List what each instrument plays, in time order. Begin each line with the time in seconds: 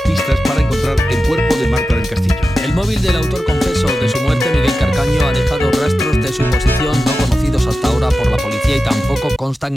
Already playing: alto saxophone C#5
0.05 fingered electric bass F#2, kick, snare
0.18 clean electric guitar E4 A#4 E5, alto saxophone C#5, snare, closed hi-hat
0.32 fingered electric bass F#1, muted clean electric guitar stroke, kick
0.45 clean electric guitar E4 A#4 E5, snare, closed hi-hat
0.58 fingered electric bass A#1, kick
0.71 fingered electric bass E1, alto saxophone A4, muted clean electric guitar stroke, snare, open hi-hat
0.84 fingered electric bass F1, muted clean electric guitar stroke, closed hi-hat
0.98 fingered electric bass F#1, clean electric guitar E4 A#4 D#5, alto saxophone A#4, kick, closed hi-hat
1.11 snare, closed hi-hat
1.24 muted clean electric guitar stroke, kick, closed hi-hat
1.38 fingered electric bass A#1, clean electric guitar E4 A#4 E5
1.51 muted fingered electric bass stroke, snare, closed hi-hat
1.64 fingered electric bass C#2, muted clean electric guitar stroke
1.76 clean electric guitar E4 A#4 D#5, closed hi-hat
1.90 fingered electric bass E2, clean electric guitar E4 A#4 D#5, kick
2.04 muted clean electric guitar stroke, muted fingered electric bass stroke, closed hi-hat
2.17 fingered electric bass F#2, muted clean electric guitar stroke
2.29 clean electric guitar E4 A#4 E5, kick, closed hi-hat
2.43 fingered electric bass F#1, clean electric guitar E4 A#4 D#5, kick, snare
2.56 clean electric guitar E4 A#4 E5, snare, closed hi-hat
2.69 fingered electric bass A#1
2.83 fingered electric bass A1, muted clean electric guitar stroke, snare, open hi-hat
2.96 fingered electric bass A#1, muted clean electric guitar stroke, snare
3.08 fingered electric bass B1, alto saxophone F#4, clean electric guitar A4 C#5 D#5, kick, closed hi-hat
3.23 closed hi-hat
3.35 alto saxophone A4, muted clean electric guitar stroke, closed hi-hat
3.48 fingered electric bass D#2, clean electric guitar A4 C#5 F#5, kick, snare
3.61 muted fingered electric bass stroke, muted clean electric guitar stroke, snare, closed hi-hat
3.75 fingered electric bass F#2, muted clean electric guitar stroke
3.87 clean electric guitar A4 C#5 D#5, alto saxophone B4, snare, closed hi-hat
4.01 fingered electric bass A2, clean electric guitar A4 C#5 D#5
4.14 alto saxophone C#5, muted clean electric guitar stroke, muted fingered electric bass stroke, closed hi-hat
4.28 fingered electric bass B2, muted clean electric guitar stroke, kick, snare
4.40 clean electric guitar A4 C#5 F#5, alto saxophone B4, snare, closed hi-hat
4.54 fingered electric bass B1, clean electric guitar A4 C#5 D#5, kick
4.66 clean electric guitar A4 C#5 F#5, alto saxophone C#5, snare, closed hi-hat
4.81 fingered electric bass F#2, kick
4.93 fingered electric bass A1, alto saxophone B4, muted clean electric guitar stroke, open hi-hat
5.07 fingered electric bass A#1, muted clean electric guitar stroke
5.20 fingered electric bass B1, clean electric guitar A4 C#5 D#5, kick, closed hi-hat
5.33 snare
5.47 muted clean electric guitar stroke, kick, closed hi-hat
5.59 fingered electric bass D#2, alto saxophone A4, clean electric guitar A4 C#5 F#5
5.73 muted clean electric guitar stroke, muted fingered electric bass stroke, snare, closed hi-hat
5.86 fingered electric bass F#2, muted clean electric guitar stroke
5.99 alto saxophone F#4, clean electric guitar A4 C#5 D#5, snare, closed hi-hat
6.13 fingered electric bass A2, alto saxophone F#4, clean electric guitar A4 C#5 D#5, kick
6.27 muted fingered electric bass stroke, muted clean electric guitar stroke, closed hi-hat
6.40 fingered electric bass B2, horn section F#3 A3 D#4 A4, muted clean electric guitar stroke
6.52 clean electric guitar A4 C#5 F#5, kick, closed hi-hat
6.66 fingered electric bass B1, horn section F#3 A3 D#4 A4, clean electric guitar A4 C#5 D#5, kick, snare
6.79 clean electric guitar A4 C#5 F#5
6.93 fingered electric bass B2, snare
7.06 horn section F#3 A3 D#4 A4, muted clean electric guitar stroke, snare
7.19 fingered electric bass A#1, muted clean electric guitar stroke, snare
7.32 fingered electric bass B1, alto saxophone D#4, kick, closed hi-hat
7.46 closed hi-hat
7.58 fingered electric bass B1, alto saxophone F#4, kick, closed hi-hat
7.71 snare, closed hi-hat
7.84 fingered electric bass C#2, alto saxophone A4, snare
8.10 alto saxophone B4, kick, snare, closed hi-hat
8.24 fingered electric bass B1, kick, closed hi-hat
8.38 alto saxophone C#5, closed hi-hat
8.51 snare, closed hi-hat
8.63 fingered electric bass A1, kick, snare, open hi-hat
8.77 closed hi-hat
8.91 muted fingered electric bass stroke, snare
9.04 fingered electric bass B1, closed hi-hat
9.16 alto saxophone B4, closed hi-hat
9.30 fingered electric bass A#1, closed hi-hat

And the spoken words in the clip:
pistas para encontrar el cuerpo de Marta del Castillo. El móvil del autor confeso de su muerte, Miguel Carcaño, ha dejado rastros de su posición no conocidos hasta ahora por la policía y tampoco constan